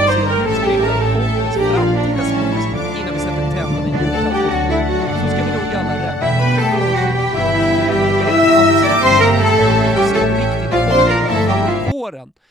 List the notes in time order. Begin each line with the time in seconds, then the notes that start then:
Already playing: G1 G2 G3 A#3 D#4 A#4
0.08 A#4 C5 D#5 A#5 C6
0.26 A#4 D#5 G5 A#5
0.45 A1 A2 G3 C#4 A4 E5 A5
0.64 G3 G4 C#5 G5 A5
0.82 A4 A#4 C#5 E5 A5 A#5
1.00 G3 C#4 G4 A4 C#5 G5 A5
1.19 A4 E5 A5
1.38 G4 C#5 G5 A5
1.57 A#1 A#2 F3 D4 G4 A#4 D5 G5 A#5
1.75 F3 F4 A#4 D5 F5
1.95 D4 A#4 D5 A#5
2.14 A1 A2 G3 C#4 E4 C#5 G5 C#6
2.34 G3 E5 A5
2.54 E4 A4 C#5 E5 G5 C#6
2.73 D2 D3 F3 D4 F4 A4 D5 F5 D6
2.82 D3
2.91 D3 D4 D5 A5
2.99 D3
3.06 D3
3.14 D3 F4 A4 F5 D6
3.22 D3
3.30 D3
3.34 D3 D5 A5
3.46 D3
3.54 D3 A4 F5 A5 D6
3.62 D3
3.70 D3
3.74 D3 D5 A5
3.86 D3
3.94 D2 D3 D4 D5 F#5 A5
4.03 F#3
4.13 A3 D4 A4 F#5 A5
4.22 A4
4.32 G3 F#4 G4 G5
4.41 D5
4.50 D2 F#3 F#4 F#5 A5
4.60 F#5
4.69 E3 A3 E4 A4 E5 F#5 A5
4.79 D5
4.89 F#3 F#4 F#5
4.99 A4
5.07 F#1 F#2 D3 A3 D4 A4 D5 F#5 A5
5.17 D3
5.26 F#3 A3 A4 F#5
5.36 D4
5.46 A4
5.55 F#4
5.64 F#1 D5
5.75 A5
5.83 A3 A4 D5 F#5
5.93 F#4
6.04 A4
6.13 D4
6.21 E1 E2 E3 E4 E5 G5 B5
6.32 B2
6.39 G3 B3 G4 B4 G5 B5
6.50 B3
6.58 A3 A4 B4 A5
6.69 G4
6.78 E1 G3 G4 B4 G5 B5
6.88 B5
6.96 F#3 B3 F#4 G4 B4 F#5 G5
7.06 G4
7.15 G3 G4 B4 G5
7.25 B3
7.34 G1 G2 E3 B3 E4 G4 E5 G5 B5
7.44 E3
7.53 G3 B3 G4 G5
7.62 E4
7.72 B4
7.82 G4
7.90 G1 G3 G4 E5 G5 B5
8.01 B5
8.09 B3 G4 E5 G5
8.19 G4
8.28 E4 B4 E5 E6
8.38 E4
8.47 G1 G2 E5 A#5
8.57 E3
8.66 G3 A#3 G4 G5
8.75 E4
8.83 D4 A#4 D5 D6
8.94 G4
9.02 G1 C4 C5 E5 C6
9.12 A#5
9.20 A#3 G4 A#4 E5 G5 A#5
9.30 G4
9.39 A3 A4 A#4 A5
9.50 E4
9.58 A1 A2 C#4 G4 C#5 E5 G5
9.68 E3
9.77 G3 C#4 G4 E5
9.86 C#4
9.95 G3 G4 A4 G5
10.06 G4
10.14 A1 A3 A4 C#5 A5
10.24 A5
10.33 C#4 G4 C#5 E5
10.43 G4
10.53 A4
10.62 C#4
10.71 A#1 A#2 F3 F4 D5 F5
10.80 F3
10.90 A#3 C4 D4 F4 C5 D5 C6
11.00 F4
11.08 A#3 A#4 D5 A#5
11.19 A#4
11.27 G1 G2 A3 A#3 E4 A4 E5 A5 A#5
11.38 G3
11.47 G3 A#3 E4 G4 E5 G5
11.57 E4
11.67 F3 F4 E5 F5
11.77 A#4
11.86 A1 A2 E4 D5 E5 A5